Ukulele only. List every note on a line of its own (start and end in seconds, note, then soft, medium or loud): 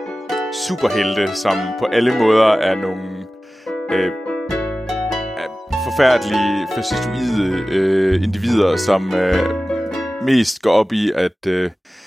0.06 0.29 D4 soft
0.06 0.29 F#4 soft
0.06 0.29 A4 medium
0.29 1.27 D4 medium
0.29 1.26 F#4 medium
0.29 1.27 A4 medium
0.29 1.48 B4 medium
1.27 1.48 D4 soft
1.27 1.49 F#4 soft
1.48 1.86 D4 medium
1.48 1.86 F#4 medium
1.48 1.85 A4 medium
1.48 1.85 B4 medium
1.86 2.08 D4 soft
1.86 2.09 F#4 soft
1.86 2.09 A4 medium
2.08 2.46 D4 medium
2.08 2.45 E4 medium
2.08 2.46 G#4 medium
2.08 2.45 B4 medium
2.46 2.68 D4 soft
2.46 2.69 E4 soft
2.46 2.69 B4 medium
2.68 3.66 D4 medium
2.68 3.67 E4 medium
2.68 3.66 G#4 medium
2.68 3.65 B4 medium
3.66 3.88 D4 soft
3.66 3.88 E4 medium
3.66 3.89 B4 soft
3.89 4.26 D4 medium
3.89 4.26 E4 medium
3.89 4.26 G#4 medium
3.89 4.24 B4 medium
4.26 4.50 D4 soft
4.26 4.49 E4 soft
4.26 4.49 B4 medium
4.49 4.87 E4 medium
4.49 4.87 F#4 medium
4.49 4.86 A4 medium
4.49 4.86 C#5 medium
4.87 5.09 E4 soft
4.87 5.09 F#4 soft
4.87 5.10 C#5 soft
5.09 6.07 E4 medium
5.09 6.07 F#4 medium
5.09 6.29 A4 medium
5.09 6.06 C#5 medium
6.07 6.29 E4 soft
6.07 6.30 F#4 soft
6.07 6.30 C#5 medium
6.29 6.67 E4 medium
6.29 6.67 F#4 medium
6.29 6.67 A4 medium
6.29 6.66 C#5 medium
6.68 6.91 E4 soft
6.68 6.90 F#4 soft
6.68 6.90 C#5 soft
6.90 7.27 D#4 medium
6.90 7.28 F#4 medium
6.90 7.27 A4 medium
6.90 7.27 B4 medium
7.28 7.51 D#4 soft
7.28 7.51 F#4 soft
7.28 7.51 A4 medium
7.51 8.49 D#4 medium
7.51 8.48 F#4 medium
7.51 8.47 A4 medium
7.51 8.48 B4 medium
8.48 8.71 D#4 soft
8.48 8.72 F#4 medium
8.48 8.71 A4 medium
8.71 9.09 D#4 medium
8.71 9.08 F#4 medium
8.71 9.07 A4 medium
8.71 9.08 B4 medium
9.08 9.32 D#4 soft
9.08 9.32 F#4 soft
9.08 9.31 A4 soft
9.32 9.69 C#4 medium
9.32 9.69 E4 medium
9.32 9.69 A4 medium
9.32 9.68 C#5 medium
9.69 9.90 C#4 soft
9.69 9.91 E4 soft
9.69 9.92 C#5 medium
9.91 10.30 C#4 medium
9.91 10.30 E4 medium
9.91 10.30 A4 medium
9.91 10.30 C#5 medium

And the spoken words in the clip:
superhelte, som på alle måder er nogle øh, forfærdelige, fascistoide øh, individer, som øh, mest går op i at, øh,